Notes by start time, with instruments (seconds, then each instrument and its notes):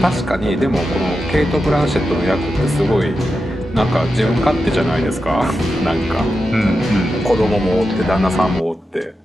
Already playing: picked electric bass B0, distorted electric guitar B1 B2, string machine B3 F#4 B4
0.12 muted picked electric bass stroke, muted distorted electric guitar stroke, floor tom
0.42 floor tom
0.58 floor tom, mid tom
0.72 picked electric bass E1, distorted electric guitar E2 E3, snare, mid tom
0.88 floor tom
1.02 mid tom
1.33 picked electric bass F1, distorted electric guitar F2 F3, kick, floor tom
1.64 picked electric bass D1, distorted electric guitar D2 D3, kick
1.80 floor tom
1.93 picked electric bass E1, distorted electric guitar E2 E3, floor tom
2.10 floor tom
2.25 floor tom, mid tom
2.55 picked electric bass D1, distorted electric guitar D2 D3, kick, floor tom
2.85 picked electric bass B0, distorted electric guitar B1, floor tom
3.01 floor tom, mid tom
3.16 picked electric bass B0, distorted electric guitar B1, snare, mid tom
3.31 floor tom
3.46 mid tom
3.76 picked electric bass B0, distorted electric guitar B1 B2, kick, floor tom
4.22 floor tom
4.37 picked electric bass E1, distorted electric guitar E2 E3, kick, floor tom
4.52 floor tom
4.68 picked electric bass B0, distorted electric guitar B1 B2, kick, floor tom, mid tom
4.97 muted picked electric bass stroke, muted distorted electric guitar stroke, floor tom
5.28 floor tom
5.43 floor tom, mid tom
5.58 picked electric bass E1, distorted electric guitar E2 E3, snare, mid tom
5.73 floor tom
5.89 mid tom
6.19 picked electric bass A1, distorted electric guitar A2 A3, kick, floor tom
6.64 floor tom
6.79 picked electric bass B1, distorted electric guitar B2 B3, snare
6.94 floor tom
7.10 floor tom, mid tom
7.40 picked electric bass F#1, distorted electric guitar F#2 F#3, high tom
7.56 kick
7.71 picked electric bass A1, distorted electric guitar A2 A3
7.86 mid tom
8.01 picked electric bass F#1, distorted electric guitar F#2 F#3, mid tom
8.32 floor tom
8.47 floor tom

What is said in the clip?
確かにでもこのケイト・ブランシェットの役ってすごいなんか自分勝手じゃないですか。なんか。うんうん。子供もおって旦那さんもおって。